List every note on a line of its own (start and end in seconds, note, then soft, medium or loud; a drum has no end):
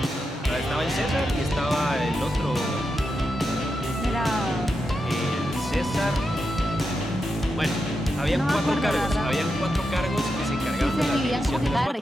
0.03 snare loud
0.03 open hi-hat soft
0.45 0.85 C2 medium
0.45 0.87 C3 medium
0.45 kick loud
0.45 open hi-hat medium
0.88 1.07 G1 medium
0.88 1.08 G2 medium
0.88 snare medium
0.98 high tom medium
1.08 1.28 C2 medium
1.08 1.30 C3 medium
1.08 mid tom medium
1.19 floor tom medium
1.29 1.49 G1 medium
1.29 1.49 G2 medium
1.29 1.49 D3 medium
1.29 kick medium
1.29 crash medium
1.51 1.71 D2 medium
1.51 1.71 G2 medium
1.51 1.71 D3 medium
1.51 1.58 B4 medium
1.51 kick medium
1.71 2.11 D2 medium
1.71 1.91 G2 medium
1.71 1.92 E3 medium
1.71 2.15 A4 medium
1.71 snare loud
1.71 open hi-hat medium
1.93 2.12 G2 medium
1.93 2.12 E3 medium
2.14 2.34 G1 medium
2.14 2.33 G2 medium
2.14 2.33 D3 medium
2.14 2.58 B4 medium
2.14 open hi-hat soft
2.35 2.55 D2 medium
2.35 2.55 G2 medium
2.35 2.55 D3 medium
2.35 kick medium
2.55 2.75 G2 medium
2.55 2.76 G2 medium
2.55 2.76 E3 medium
2.55 2.98 D5 medium
2.55 snare medium
2.55 open hi-hat soft
2.77 2.97 B1 medium
2.77 2.97 G2 medium
2.77 2.97 E3 medium
2.98 3.18 C2 medium
2.98 3.17 C3 medium
2.98 3.18 G3 medium
2.98 4.42 E5 medium
2.98 kick loud
2.98 open hi-hat soft
3.18 3.39 C2 medium
3.18 3.38 C3 medium
3.18 3.39 G3 medium
3.18 kick medium
3.40 3.61 A1 medium
3.40 3.60 C3 medium
3.40 3.60 A3 medium
3.40 snare loud
3.40 open hi-hat soft
3.61 3.82 C2 medium
3.61 3.81 C3 medium
3.61 3.81 A3 medium
3.83 4.03 C2 medium
3.83 4.02 C3 medium
3.83 4.02 G3 medium
3.83 open hi-hat soft
4.04 4.24 A1 medium
4.04 4.23 C3 medium
4.04 4.24 G3 medium
4.04 kick medium
4.25 4.65 A1 medium
4.25 4.44 C3 medium
4.25 4.44 A3 medium
4.25 snare medium
4.25 open hi-hat soft
4.47 4.66 C3 medium
4.47 4.66 A3 medium
4.68 4.88 B1 medium
4.68 4.87 E2 medium
4.68 4.88 B2 medium
4.68 kick loud
4.68 open hi-hat soft
4.89 5.09 E2 medium
4.89 5.09 F#2 medium
4.89 5.09 B2 medium
4.89 5.49 D5 medium
4.89 kick medium
5.10 5.29 E2 medium
5.10 5.50 F#2 medium
5.10 5.30 C#3 medium
5.10 snare loud
5.10 open hi-hat soft
5.32 5.51 E2 medium
5.32 5.51 C#3 medium
5.52 5.72 B1 medium
5.52 5.71 E2 medium
5.52 5.72 B2 medium
5.52 open hi-hat medium
5.56 6.20 B4 medium
5.73 5.92 E2 medium
5.73 5.93 F#2 medium
5.73 5.93 B2 medium
5.73 kick medium
5.94 6.14 G#1 medium
5.94 6.14 E2 medium
5.94 6.14 C#3 medium
5.94 snare medium
5.94 open hi-hat soft
6.16 6.36 A1 medium
6.16 6.35 A2 medium
6.16 6.35 E3 medium
6.16 6.77 E5 medium
6.16 kick medium
6.37 6.57 A1 medium
6.37 6.56 A2 medium
6.37 6.57 E3 medium
6.37 open hi-hat soft
6.58 6.78 A1 medium
6.58 6.78 A2 medium
6.58 6.78 E3 medium
6.58 kick medium
6.80 6.99 G1 medium
6.80 6.99 A2 medium
6.80 6.99 F#3 medium
6.80 snare loud
6.80 open hi-hat soft
7.01 7.21 A1 medium
7.01 7.20 A2 medium
7.01 7.20 F#3 medium
7.22 7.42 A1 medium
7.22 7.41 A2 medium
7.22 7.41 E3 medium
7.22 open hi-hat soft
7.43 7.63 G1 medium
7.43 7.62 A2 medium
7.43 7.63 E3 medium
7.43 kick medium
7.64 8.04 A1 medium
7.64 7.83 A2 medium
7.64 7.83 F#3 medium
7.64 snare loud
7.64 open hi-hat soft
7.87 8.05 A2 medium
7.87 8.05 F#3 medium
8.06 8.26 G1 medium
8.06 8.26 G2 medium
8.06 8.26 D3 medium
8.06 kick medium
8.06 open hi-hat soft
8.27 8.47 D2 medium
8.27 8.47 G2 medium
8.27 8.47 D3 medium
8.27 kick medium
8.27 snare soft
8.49 8.88 D2 medium
8.49 8.68 G2 medium
8.49 8.68 E3 medium
8.49 8.88 D5 medium
8.49 snare medium
8.49 open hi-hat soft
8.71 8.90 G2 medium
8.71 8.90 E3 medium
8.89 9.11 G1 medium
8.89 9.10 G2 medium
8.89 9.11 D3 medium
8.89 9.30 D5 medium
8.89 open hi-hat medium
9.12 9.32 D2 medium
9.12 9.31 G2 medium
9.12 9.32 D3 medium
9.12 kick medium
9.30 9.53 G2 medium
9.30 9.50 E5 loud
9.30 snare loud
9.30 open hi-hat soft
9.34 9.54 G2 medium
9.34 9.53 E3 medium
9.51 9.96 D5 medium
9.55 9.75 B1 medium
9.55 9.74 G2 medium
9.55 9.74 E3 medium
9.75 9.95 C2 medium
9.75 9.95 C3 medium
9.75 9.95 G3 medium
9.75 kick loud
9.75 open hi-hat soft
9.93 10.16 C2 medium
9.93 10.39 C5 medium
9.93 kick medium
9.98 10.16 C3 medium
9.98 10.17 G3 medium
10.18 10.38 A1 medium
10.18 10.37 C3 medium
10.18 10.37 A3 medium
10.18 snare loud
10.18 open hi-hat soft
10.37 10.59 C2 medium
10.37 10.59 C3 medium
10.37 10.59 A3 medium
10.37 11.19 E5 medium
10.60 10.80 C2 medium
10.60 10.80 C3 medium
10.60 10.80 G3 medium
10.60 open hi-hat soft
10.81 11.01 A1 medium
10.81 11.01 C3 medium
10.81 11.01 G3 medium
10.81 kick medium
11.01 11.42 A1 medium
11.01 11.22 C3 medium
11.01 11.22 A3 medium
11.01 snare medium
11.01 open hi-hat soft
11.25 11.43 C3 medium
11.25 11.44 A3 medium
11.44 11.65 B1 medium
11.44 11.64 E2 medium
11.44 11.65 B2 medium
11.44 kick loud
11.44 open hi-hat soft
11.66 11.85 E2 medium
11.66 11.86 F#2 medium
11.66 11.85 B2 medium
11.66 11.86 B4 medium
11.66 kick medium